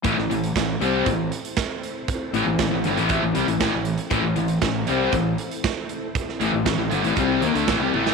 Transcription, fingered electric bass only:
X:1
M:4/4
L:1/16
Q:1/4=118
K:Am
V:1 name="Fingered electric bass" clef=bass
A,,, A,,, A,,,2 A,,,2 C,,2 A,,,2 z6 | z2 A,,, A,,, A,,, A,,, G,,, A,,,2 A,,, C,, A,,, A,,, A,,,2 z | A,,, A,,, A,,,2 A,,,2 C,,2 A,,,2 z6 | z2 A,,, A,,, A,,, A,,, G,,, A,,, C,,2 ^D,, =D,, A,,, C,, A,,,2 |]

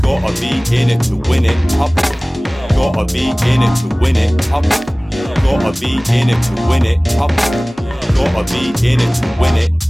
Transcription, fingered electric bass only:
X:1
M:4/4
L:1/8
Q:"Swing 16ths" 1/4=124
K:Ebdor
V:1 name="Fingered electric bass" clef=bass
E,, B,,, E,, B,,, E,, B,,, E,, F,,, | F,, F,,, F,, F,,, F,, F,,, F,, F,,, | A,,, A,, A,,, A,, A,,, A,, A,,, B,, | B,,, B,, B,,, B,, B,,, B,, B,,, B,, |
E,, B,,, E,, B,,, E,, B,,, E,, F,,, |]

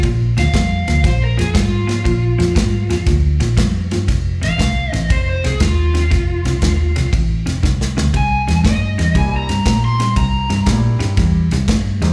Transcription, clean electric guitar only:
X:1
M:4/4
L:1/8
Q:"Swing" 1/4=118
K:F
V:1 name="Clean electric guitar" clef=bass
[B,,F,] [B,,F,] [B,,G,] [B,,F,] [B,,F,] [B,,F,] [B,,G,] [B,,F,] | [B,,F,] [B,,F,] [B,,G,] [B,,F,] [B,,F,] [B,,F,] [B,,G,] [B,,F,] | [F,,C,] [F,,C,] [F,,D,] [F,,C,] [F,,C,] [F,,C,] [F,,D,] [F,,C,] | [F,,C,] [F,,C,] [F,,D,] [F,,C,] [F,,C,] [F,,C,] [F,,D,] [F,,C,] |
[C,G,] [C,G,] [C,A,] [C,G,] [C,G,] [C,G,] [C,A,] [C,G,] | [C,G,] [C,G,] [C,A,] [C,G,] [C,G,] [C,G,] [C,A,] [C,G,] |]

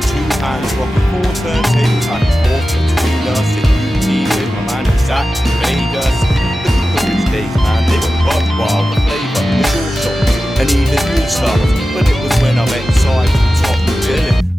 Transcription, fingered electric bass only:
X:1
M:4/4
L:1/8
Q:1/4=100
K:Gm
V:1 name="Fingered electric bass" clef=bass
G,,, G,,, G,,, G,,, G,,,2 D,, E,, | E,, E,, E,, E,, E,,2 B,, A,,, | B,,, B,,, B,,, B,,, B,,,2 F,, F,,, | F,,, F,,, F,,, F,,, z4 |
G,,,2 B,,, G,,,2 F,, D,,2 | G,,, D,, G,,, G,,, _A,,, G,,, G,,, B,,, |]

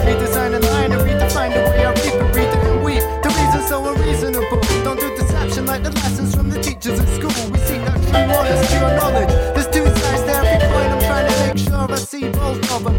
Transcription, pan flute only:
X:1
M:2/4
L:1/16
Q:1/4=104
K:C
V:1 name="Pan flute"
A6 c d- | d e d3 B B2 | A6 z2 | z8 |
z8 | z8 | z8 | e d c2 e d c2 |
B6 z2 | e d c2 e d c2 |]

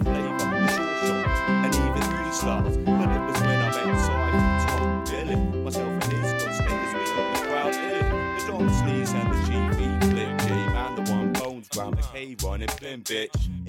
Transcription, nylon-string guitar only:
X:1
M:3/4
L:1/8
Q:"Swing" 1/4=127
K:C
V:1 name="Nylon-string guitar"
[C,G,CEG]2 [G,CEG]2 [G,CEG]2 | [C,G,CEG]2 [G,CEG]2 [G,CEG] [CEG] | [C,G,CEG]2 [G,CEG]2 [G,CEG]2 | [C,G,CEG]2 [G,CEG]2 [G,CEG] [CEG] |
[CEGd]2 [CEGd]2 [CEGd] [EGd] | [CEGd]2 [CEGd] [EGd] [CEGd]2 | [G,,D,G,B,DG]2 [G,B,DG] [G,B,DG] [G,B,DG] [G,B,DG] | [G,,D,G,B,DG]2 [G,B,DG]2 [G,B,DG] [G,B,DG] |]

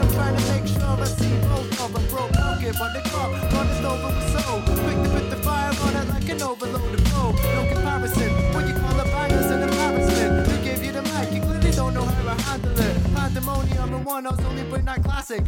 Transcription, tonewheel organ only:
X:1
M:12/8
L:1/16
Q:3/8=52
K:Ab
V:1 name="Tonewheel organ"
E8 z4 [_f=f] z f e c e e6- | e6 z8 [cd]2 _G2 [cd]2 G2 [cd]2 | _G2 [cd]2 G2 E8 z8 z2 |]
V:2 name="Tonewheel organ"
[_G,B,C]2 z16 z6 | [F,G,D]2 z16 z6 | [G,DF]6 z16 z2 |]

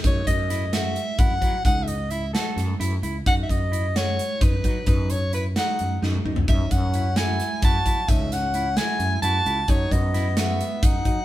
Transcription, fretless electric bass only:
X:1
M:7/8
L:1/8
Q:1/4=131
K:F#dor
V:1 name="Fretless electric bass" clef=bass
F,, F,,4 F,, F, | C,,4 F,, F,, C,, | F,, F,,4 F,, F, | F,,4 F,, F,, F,, |
F,, F,,4 F,, F, | C,,4 F,, F,, C,, | F,, F,,4 F,, F, |]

